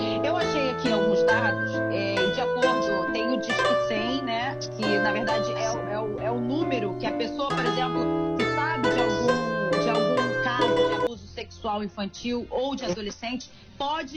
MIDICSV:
0, 0, Header, 1, 3, 480
1, 0, Start_track
1, 0, Key_signature, 0, "minor"
1, 0, Tempo, 884956
1, 1904, Time_signature, 9, 3, 24, 8
1, 6003, End_track
2, 0, Start_track
2, 0, Title_t, "Bouzouki"
2, 0, Program_c, 0, 25
2, 0, Note_on_c, 0, 68, 73
2, 200, Note_off_c, 0, 68, 0
2, 222, Note_on_c, 0, 69, 72
2, 461, Note_off_c, 0, 69, 0
2, 463, Note_on_c, 0, 71, 69
2, 686, Note_off_c, 0, 71, 0
2, 697, Note_on_c, 0, 72, 77
2, 1159, Note_off_c, 0, 72, 0
2, 1175, Note_on_c, 0, 71, 89
2, 1403, Note_off_c, 0, 71, 0
2, 1423, Note_on_c, 0, 72, 85
2, 1893, Note_off_c, 0, 72, 0
2, 1896, Note_on_c, 0, 74, 95
2, 1936, Note_off_c, 0, 74, 0
2, 1945, Note_on_c, 0, 72, 81
2, 1976, Note_off_c, 0, 72, 0
2, 1978, Note_on_c, 0, 74, 94
2, 2601, Note_off_c, 0, 74, 0
2, 2617, Note_on_c, 0, 72, 82
2, 2864, Note_off_c, 0, 72, 0
2, 2866, Note_on_c, 0, 74, 79
2, 3804, Note_off_c, 0, 74, 0
2, 4069, Note_on_c, 0, 68, 76
2, 4103, Note_off_c, 0, 68, 0
2, 4107, Note_on_c, 0, 69, 67
2, 4145, Note_off_c, 0, 69, 0
2, 4153, Note_on_c, 0, 68, 72
2, 4528, Note_off_c, 0, 68, 0
2, 4554, Note_on_c, 0, 69, 86
2, 4772, Note_off_c, 0, 69, 0
2, 4794, Note_on_c, 0, 71, 76
2, 4828, Note_off_c, 0, 71, 0
2, 4830, Note_on_c, 0, 69, 67
2, 4866, Note_off_c, 0, 69, 0
2, 4871, Note_on_c, 0, 71, 75
2, 5033, Note_off_c, 0, 71, 0
2, 5035, Note_on_c, 0, 72, 83
2, 5253, Note_off_c, 0, 72, 0
2, 5276, Note_on_c, 0, 74, 84
2, 5382, Note_off_c, 0, 74, 0
2, 5395, Note_on_c, 0, 74, 79
2, 5512, Note_off_c, 0, 74, 0
2, 5518, Note_on_c, 0, 72, 84
2, 5733, Note_off_c, 0, 72, 0
2, 5756, Note_on_c, 0, 71, 86
2, 5786, Note_off_c, 0, 71, 0
2, 5792, Note_on_c, 0, 71, 58
2, 5831, Note_off_c, 0, 71, 0
2, 5839, Note_on_c, 0, 71, 62
2, 5875, Note_off_c, 0, 71, 0
2, 5881, Note_on_c, 0, 71, 53
2, 5918, Note_off_c, 0, 71, 0
2, 5923, Note_on_c, 0, 71, 58
2, 5959, Note_off_c, 0, 71, 0
2, 5967, Note_on_c, 0, 71, 48
2, 6001, Note_off_c, 0, 71, 0
2, 6003, End_track
3, 0, Start_track
3, 0, Title_t, "Nylon-string guitar"
3, 0, Program_c, 1, 24
3, 0, Note_on_c, 1, 45, 61
3, 0, Note_on_c, 1, 57, 43
3, 0, Note_on_c, 1, 60, 39
3, 0, Note_on_c, 1, 64, 47
3, 206, Note_off_c, 1, 45, 0
3, 220, Note_on_c, 1, 40, 54
3, 363, Note_off_c, 1, 57, 0
3, 364, Note_off_c, 1, 60, 0
3, 364, Note_off_c, 1, 64, 0
3, 458, Note_on_c, 1, 57, 46
3, 462, Note_on_c, 1, 60, 41
3, 464, Note_on_c, 1, 64, 49
3, 687, Note_off_c, 1, 40, 0
3, 703, Note_on_c, 1, 45, 66
3, 845, Note_off_c, 1, 57, 0
3, 847, Note_off_c, 1, 60, 0
3, 848, Note_off_c, 1, 64, 0
3, 939, Note_on_c, 1, 57, 45
3, 942, Note_on_c, 1, 60, 42
3, 944, Note_on_c, 1, 64, 50
3, 1169, Note_off_c, 1, 45, 0
3, 1183, Note_on_c, 1, 40, 63
3, 1325, Note_off_c, 1, 57, 0
3, 1327, Note_off_c, 1, 60, 0
3, 1328, Note_off_c, 1, 64, 0
3, 1425, Note_on_c, 1, 57, 44
3, 1427, Note_on_c, 1, 60, 41
3, 1429, Note_on_c, 1, 64, 49
3, 1649, Note_off_c, 1, 40, 0
3, 1657, Note_off_c, 1, 57, 0
3, 1659, Note_off_c, 1, 60, 0
3, 1662, Note_off_c, 1, 64, 0
3, 1663, Note_on_c, 1, 57, 44
3, 1666, Note_on_c, 1, 60, 39
3, 1669, Note_on_c, 1, 64, 51
3, 1856, Note_off_c, 1, 57, 0
3, 1857, Note_off_c, 1, 60, 0
3, 1859, Note_off_c, 1, 64, 0
3, 1904, Note_on_c, 1, 47, 59
3, 2146, Note_on_c, 1, 59, 44
3, 2149, Note_on_c, 1, 62, 42
3, 2151, Note_on_c, 1, 65, 51
3, 2371, Note_off_c, 1, 47, 0
3, 2392, Note_on_c, 1, 47, 62
3, 2530, Note_off_c, 1, 59, 0
3, 2532, Note_off_c, 1, 62, 0
3, 2533, Note_off_c, 1, 65, 0
3, 2631, Note_on_c, 1, 62, 45
3, 2634, Note_on_c, 1, 65, 54
3, 2854, Note_off_c, 1, 47, 0
3, 2873, Note_on_c, 1, 47, 64
3, 3013, Note_off_c, 1, 62, 0
3, 3015, Note_off_c, 1, 65, 0
3, 3110, Note_on_c, 1, 59, 47
3, 3113, Note_on_c, 1, 62, 43
3, 3116, Note_on_c, 1, 65, 51
3, 3335, Note_off_c, 1, 47, 0
3, 3351, Note_on_c, 1, 47, 65
3, 3492, Note_off_c, 1, 59, 0
3, 3494, Note_off_c, 1, 62, 0
3, 3496, Note_off_c, 1, 65, 0
3, 3585, Note_on_c, 1, 59, 44
3, 3589, Note_on_c, 1, 62, 38
3, 3591, Note_on_c, 1, 65, 50
3, 3814, Note_off_c, 1, 47, 0
3, 3819, Note_off_c, 1, 59, 0
3, 3820, Note_off_c, 1, 62, 0
3, 3822, Note_off_c, 1, 65, 0
3, 3825, Note_on_c, 1, 59, 48
3, 3828, Note_on_c, 1, 62, 42
3, 3828, Note_on_c, 1, 65, 52
3, 4018, Note_off_c, 1, 59, 0
3, 4018, Note_off_c, 1, 62, 0
3, 4019, Note_off_c, 1, 65, 0
3, 4068, Note_on_c, 1, 52, 65
3, 4308, Note_on_c, 1, 62, 42
3, 4310, Note_on_c, 1, 64, 44
3, 4315, Note_on_c, 1, 71, 47
3, 4532, Note_off_c, 1, 52, 0
3, 4549, Note_on_c, 1, 47, 59
3, 4690, Note_off_c, 1, 62, 0
3, 4692, Note_off_c, 1, 64, 0
3, 4693, Note_off_c, 1, 71, 0
3, 4787, Note_on_c, 1, 62, 46
3, 4790, Note_on_c, 1, 64, 46
3, 4790, Note_on_c, 1, 68, 52
3, 5012, Note_off_c, 1, 47, 0
3, 5031, Note_on_c, 1, 52, 64
3, 5170, Note_off_c, 1, 62, 0
3, 5170, Note_off_c, 1, 64, 0
3, 5171, Note_off_c, 1, 68, 0
3, 5266, Note_on_c, 1, 62, 50
3, 5270, Note_on_c, 1, 68, 51
3, 5271, Note_on_c, 1, 64, 45
3, 5492, Note_off_c, 1, 52, 0
3, 5508, Note_on_c, 1, 47, 61
3, 5648, Note_off_c, 1, 62, 0
3, 5650, Note_off_c, 1, 64, 0
3, 5651, Note_off_c, 1, 68, 0
3, 5739, Note_on_c, 1, 62, 45
3, 5743, Note_on_c, 1, 64, 43
3, 5743, Note_on_c, 1, 68, 47
3, 5969, Note_off_c, 1, 47, 0
3, 5972, Note_off_c, 1, 62, 0
3, 5974, Note_off_c, 1, 64, 0
3, 5977, Note_off_c, 1, 68, 0
3, 5979, Note_on_c, 1, 62, 44
3, 5982, Note_on_c, 1, 64, 42
3, 5983, Note_on_c, 1, 68, 49
3, 6003, Note_off_c, 1, 62, 0
3, 6003, Note_off_c, 1, 64, 0
3, 6003, Note_off_c, 1, 68, 0
3, 6003, End_track
0, 0, End_of_file